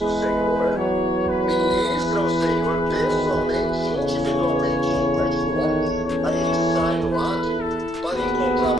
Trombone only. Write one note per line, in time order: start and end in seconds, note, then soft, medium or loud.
0.00 0.78 G#3 medium
0.77 1.83 F#3 medium
1.83 2.92 E3 medium
2.91 3.45 D#3 medium
3.43 3.97 E3 medium
3.95 5.52 C#3 medium
5.52 5.86 D#3 medium
6.05 7.57 E3 medium
8.12 8.78 B3 medium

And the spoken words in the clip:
do Senhor, ministra ao Senhor pessoalmente, individualmente, em particular, aí ele sai no átrio para encontrar